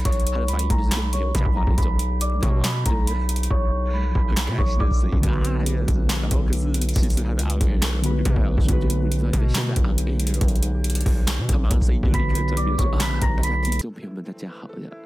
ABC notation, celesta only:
X:1
M:4/4
L:1/8
Q:1/4=139
K:Bm
V:1 name="Celesta"
[cc']2 [bb'] [^a^a'] [bb'] [cc'] [bb'] [aa'] | [bb']2 [dd'] c [bb'] [^a^a'] [bb']2 | [cc']2 [bb'] [bb']2 [cc'] [dd'] z | z8 |
z8 | z8 | z8 | [bb']2 [dd'] [cc'] [bb'] [^a^a'] [bb']2 |]